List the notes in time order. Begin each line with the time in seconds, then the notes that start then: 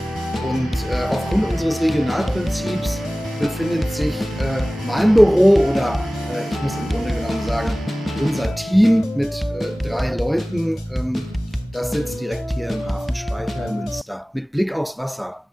Already playing: E1 E3 G3 B3 E4 G4 B4 G5
0.15 E2 E3 G3 E4 G4 B4, hi-hat pedal, open hi-hat
0.34 E1 B4 A5, snare, hi-hat pedal, open hi-hat
0.44 E3 G3 E4 G4 B4
0.53 E1 G4 G5, hi-hat pedal, open hi-hat
0.72 E1 E3 G3 E4 G4 B4 G5, kick, hi-hat pedal, open hi-hat
0.92 E1 G3 E4 G4 B4, kick, hi-hat pedal, open hi-hat
1.12 E1 B4, snare, hi-hat pedal, open hi-hat
1.22 E3 G3 E4 G4 B4
1.31 E1 F4, kick, hi-hat pedal, open hi-hat
1.40 E4 G4 B4
1.50 E1 E4 E5, kick, hi-hat pedal, open hi-hat
1.69 E2 E3 G3 E4 G4 B4, hi-hat pedal, open hi-hat
1.88 E1 B4, snare
1.99 E3 G3 E4 G4 B4
2.08 E1 G4, snare
2.18 snare
2.27 A1 A2 C3 A3 C4 A4 C5, kick, hi-hat pedal, open hi-hat
2.46 A1 A3 C4 E4 A4 C5 D5, kick, hi-hat pedal, open hi-hat
2.66 A1 A4, snare, hi-hat pedal, open hi-hat
2.76 A2 E3 A3 C4 A4 C5
2.86 A1 E4, kick, hi-hat pedal, open hi-hat
2.95 A3 C4 A4 C5
3.04 A1 C4 E5, hi-hat pedal, open hi-hat
3.24 A2 E3 A3 C4 E4 A4 C5, hi-hat pedal, open hi-hat
3.42 A1 A4 E5, snare, hi-hat pedal, open hi-hat
3.53 A2 E3 A3 C4 A4 C5
3.62 A1 E4 C5, hi-hat pedal, open hi-hat
3.81 A1 A2 A3 C4 A4 C5, kick, hi-hat pedal, open hi-hat
4.01 A1 A3 C4 E4 A4 C5, kick, hi-hat pedal, open hi-hat
4.20 A1 A4, snare, hi-hat pedal, open hi-hat
4.30 A2 E3 A3 C4 A4 C5
4.40 A1 E4, kick, hi-hat pedal, open hi-hat
4.49 A3 C4 A4 C5
4.59 A1 C4, kick, hi-hat pedal, open hi-hat
4.79 A2 E3 A3 C4 E4 A4 C5, hi-hat pedal, open hi-hat
4.98 A1 A4, snare, hi-hat pedal, open hi-hat
5.08 A2 E3 A3 C4 A4 C5
5.17 D2 D3 F3 A3 D4 E4 A4, kick, hi-hat pedal, open hi-hat
5.37 D3 D5, hi-hat pedal, open hi-hat
5.56 D2 A3 D4 E4 A4 F5, kick, hi-hat pedal, open hi-hat
5.75 D2 A4, snare, hi-hat pedal, open hi-hat
5.85 D3 F3 A3 D4 E4 A4
5.94 D2 E4, kick, hi-hat pedal, open hi-hat
6.04 A3 D4 E4 A4
6.13 D2 D4 F5, hi-hat pedal, open hi-hat
6.32 D3 F3 A3 D4 E4 A4, hi-hat pedal, open hi-hat
6.51 D2 A4 G5, snare, hi-hat pedal, open hi-hat
6.63 D3 F3 A3 D4 E4 A4
6.71 D2 E4, hi-hat pedal, open hi-hat
6.90 D2 D3 A3 D4 E4 A4 F5, kick, hi-hat pedal, open hi-hat
7.09 D2 A3 D4 E4 A4 E5, kick, hi-hat pedal, open hi-hat
7.29 D2 A4, snare, hi-hat pedal, open hi-hat
7.38 D3 F3 A3 D4 E4 A4
7.48 D2 E4, kick, hi-hat pedal, open hi-hat
7.58 A3 D4 E4 A4
7.67 D2 D4, kick, snare
7.86 D3 F3 A3 D4 E4 A4, snare
8.05 D2 A4, snare
8.16 D3 F3 A3 D4 E4 A4, snare
8.25 D2 E4, snare
8.35 snare
8.45 A1 E5, kick, closed hi-hat
8.65 closed hi-hat
8.73 A1
8.83 A1 E5, snare, closed hi-hat
9.03 A2 C5, closed hi-hat
9.22 A1 D5, closed hi-hat
9.41 A1, kick, closed hi-hat
9.60 A1 C5, snare, closed hi-hat
9.80 A1 C5, kick, open hi-hat
9.99 A1, kick, closed hi-hat
10.19 kick, closed hi-hat
10.28 A1
10.38 A1, snare, closed hi-hat
10.57 A2, closed hi-hat
10.77 A1, closed hi-hat
10.96 A1, kick, closed hi-hat
11.15 A1, snare, closed hi-hat
11.34 A1, kick, open hi-hat
11.54 B1, kick, closed hi-hat
11.74 B4, closed hi-hat
11.83 B1
11.92 B1 B4, snare, closed hi-hat
12.12 B2, closed hi-hat
12.31 B1 E5, closed hi-hat
12.51 B1, kick, closed hi-hat
12.69 B1 D5, snare, closed hi-hat
12.89 B1, kick, open hi-hat
13.09 B1 F5, kick, closed hi-hat
13.28 kick, closed hi-hat
13.38 B1
13.47 B1 F5, snare, closed hi-hat
13.67 B2, closed hi-hat
13.86 B1 D5, closed hi-hat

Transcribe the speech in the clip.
Und aufgrund unseres Regionalprinzips befindet sich mein Büro oder ich muss im Grunde genommen sagen, unser Team mit äh, drei Leuten, ähm, das sitzt direkt hier im Hafenspeicher in Münster mit Blick aufs Wasser.